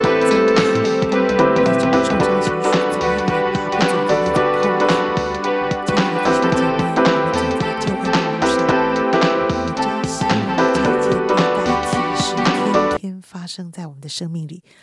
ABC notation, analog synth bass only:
X:1
M:4/4
L:1/16
Q:"Swing 16ths" 1/4=111
K:G
V:1 name="Analog synth bass" clef=bass
A,,,3 z A,, A,, z A,,, z C,, z A,,, A,,, A,,, z D,, | G,,,3 z2 D,, D,,2 F,,, F,,, z G,,, z2 A,,, D,, | G,,,3 z2 D,, D,,2 F,,, F,,, z G,,, z2 A,,, E,,, | A,,,3 z2 E,, E,,2 G,,, G,,, z A,,, z2 C,, E,,, |
A,,,3 z2 E,, E,,2 G,,, z A,,, C,, A,, A,,, z D,, | G,,,3 z2 D,, D,,2 F,,, F,,, z G,,, z2 A,,, D,, |]